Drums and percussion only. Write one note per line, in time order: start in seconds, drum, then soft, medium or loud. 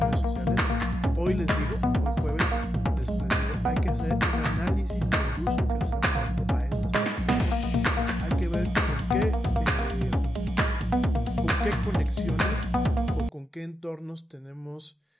0.01 mid tom medium
0.01 open hi-hat medium
0.13 kick loud
0.13 closed hi-hat medium
0.13 mid tom medium
0.24 closed hi-hat soft
0.35 open hi-hat loud
0.47 closed hi-hat medium
0.47 mid tom loud
0.58 kick loud
0.58 clap loud
0.58 closed hi-hat medium
0.70 closed hi-hat medium
0.70 mid tom medium
0.81 clap medium
0.81 open hi-hat loud
0.93 closed hi-hat medium
1.04 kick loud
1.04 closed hi-hat medium
1.04 mid tom loud
1.15 closed hi-hat medium
1.27 mid tom medium
1.27 open hi-hat loud
1.38 closed hi-hat medium
1.49 kick loud
1.49 clap loud
1.49 closed hi-hat medium
1.61 closed hi-hat soft
1.61 mid tom loud
1.72 open hi-hat loud
1.83 closed hi-hat medium
1.83 mid tom medium
1.95 kick loud
1.95 closed hi-hat medium
2.06 closed hi-hat medium
2.17 kick medium
2.17 mid tom loud
2.17 open hi-hat loud
2.29 closed hi-hat medium
2.40 kick loud
2.40 clap loud
2.40 closed hi-hat medium
2.40 mid tom medium
2.52 closed hi-hat medium
2.63 open hi-hat loud
2.74 closed hi-hat medium
2.74 mid tom loud
2.85 kick loud
2.85 closed hi-hat medium
2.97 closed hi-hat medium
2.97 mid tom medium
3.08 open hi-hat loud
3.20 closed hi-hat soft
3.31 kick loud
3.31 clap loud
3.31 closed hi-hat medium
3.31 mid tom loud
3.43 closed hi-hat soft
3.54 mid tom medium
3.54 open hi-hat loud
3.65 open hi-hat medium
3.77 kick loud
3.77 closed hi-hat medium
3.88 closed hi-hat medium
3.88 mid tom loud
3.99 open hi-hat loud
4.11 closed hi-hat medium
4.11 mid tom medium
4.22 kick loud
4.22 clap loud
4.22 closed hi-hat medium
4.33 closed hi-hat medium
4.45 clap medium
4.45 mid tom medium
4.45 open hi-hat loud
4.56 closed hi-hat medium
4.67 kick loud
4.67 closed hi-hat medium
4.67 mid tom medium
4.79 closed hi-hat medium
4.90 open hi-hat loud
5.02 closed hi-hat medium
5.02 mid tom loud
5.13 kick loud
5.13 clap loud
5.13 closed hi-hat medium
5.24 closed hi-hat medium
5.24 mid tom medium
5.35 open hi-hat loud
5.47 closed hi-hat medium
5.58 kick loud
5.58 closed hi-hat medium
5.58 mid tom medium
5.70 closed hi-hat medium
5.81 kick medium
5.81 mid tom medium
5.81 open hi-hat loud
5.92 closed hi-hat medium
6.03 kick loud
6.03 clap loud
6.03 closed hi-hat loud
6.15 closed hi-hat medium
6.15 mid tom medium
6.26 open hi-hat loud
6.38 closed hi-hat medium
6.38 mid tom medium
6.49 kick loud
6.49 closed hi-hat medium
6.60 closed hi-hat medium
6.72 mid tom medium
6.72 open hi-hat loud
6.83 closed hi-hat medium
6.94 clap loud
6.94 closed hi-hat loud
6.94 mid tom medium
7.06 snare medium
7.06 closed hi-hat medium
7.17 open hi-hat loud
7.29 snare loud
7.29 mid tom medium
7.40 kick loud
7.40 closed hi-hat loud
7.40 mid tom medium
7.40 crash medium
7.40 ride medium
7.51 closed hi-hat medium
7.51 ride medium
7.63 open hi-hat loud
7.63 ride medium
7.74 closed hi-hat medium
7.74 mid tom medium
7.74 ride medium
7.85 kick loud
7.85 clap loud
7.85 closed hi-hat medium
7.85 ride medium
7.97 closed hi-hat medium
7.97 mid tom medium
7.97 ride medium
8.08 clap medium
8.08 open hi-hat loud
8.08 ride medium
8.20 closed hi-hat medium
8.20 ride medium
8.31 kick loud
8.31 closed hi-hat loud
8.31 mid tom medium
8.31 ride medium
8.42 closed hi-hat medium
8.42 ride medium
8.54 mid tom medium
8.54 open hi-hat loud
8.54 ride medium
8.65 closed hi-hat medium
8.65 ride medium
8.76 kick loud
8.76 clap loud
8.76 closed hi-hat loud
8.76 ride medium
8.88 closed hi-hat medium
8.88 mid tom medium
8.88 ride medium
8.99 open hi-hat loud
8.99 ride medium
9.10 closed hi-hat medium
9.10 mid tom medium
9.10 ride medium
9.22 kick loud
9.22 closed hi-hat medium
9.22 ride medium
9.33 closed hi-hat medium
9.33 ride medium
9.44 kick medium
9.44 mid tom medium
9.44 open hi-hat loud
9.44 ride medium
9.56 closed hi-hat medium
9.56 ride medium
9.67 kick loud
9.67 clap loud
9.67 closed hi-hat loud
9.67 mid tom medium
9.67 ride medium
9.79 closed hi-hat medium
9.79 ride medium
9.90 open hi-hat loud
9.90 ride medium
10.01 closed hi-hat medium
10.01 mid tom medium
10.01 ride medium
10.13 kick loud
10.13 closed hi-hat medium
10.13 ride medium
10.24 closed hi-hat medium
10.24 mid tom medium
10.24 ride medium
10.35 open hi-hat loud
10.35 ride medium
10.47 closed hi-hat medium
10.47 ride medium
10.58 kick loud
10.58 clap loud
10.58 closed hi-hat loud
10.58 mid tom medium
10.58 ride medium
10.70 closed hi-hat medium
10.70 ride medium
10.81 mid tom medium
10.81 open hi-hat loud
10.81 ride medium
10.92 open hi-hat medium
10.92 ride medium
11.04 kick loud
11.04 closed hi-hat loud
11.04 ride medium
11.15 closed hi-hat medium
11.15 mid tom medium
11.15 ride medium
11.26 open hi-hat loud
11.26 ride medium
11.38 closed hi-hat medium
11.38 mid tom medium
11.38 ride medium
11.49 kick loud
11.49 clap loud
11.49 closed hi-hat medium
11.49 ride medium
11.61 closed hi-hat medium
11.61 ride medium
11.72 clap medium
11.72 mid tom medium
11.72 open hi-hat loud
11.72 ride medium
11.83 closed hi-hat medium
11.83 ride medium
11.94 kick loud
11.94 closed hi-hat loud
11.94 mid tom medium
11.94 ride medium
12.06 closed hi-hat medium
12.06 ride medium
12.17 open hi-hat loud
12.17 ride medium
12.29 closed hi-hat medium
12.29 mid tom medium
12.29 ride medium
12.40 kick loud
12.40 clap loud
12.40 closed hi-hat loud
12.40 ride medium
12.51 closed hi-hat medium
12.51 mid tom medium
12.51 ride medium
12.63 open hi-hat loud
12.63 ride medium
12.74 closed hi-hat medium
12.74 ride medium
12.85 kick loud
12.85 closed hi-hat medium
12.85 mid tom medium
12.85 ride medium
12.97 closed hi-hat medium
12.97 ride medium
13.08 kick medium
13.08 mid tom medium
13.08 open hi-hat loud
13.08 ride medium
13.19 closed hi-hat medium
13.19 ride medium